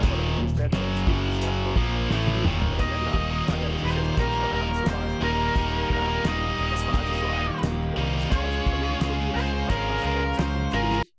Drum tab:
HH |x---x---x-------|x---x---x---x---|x---x---x---x---|x---x---x---x---|
SD |---oo-------o---|----o-------o---|----o-------o---|----o-------o--o|
T1 |-------------o--|----------------|----------------|----------------|
T2 |--------------o-|----------------|----------------|----------------|
FT |---------------o|----------------|----------------|----------------|
BD |o-----o---o-----|o-o-----o-------|o-o-----o-------|o-o-----o-------|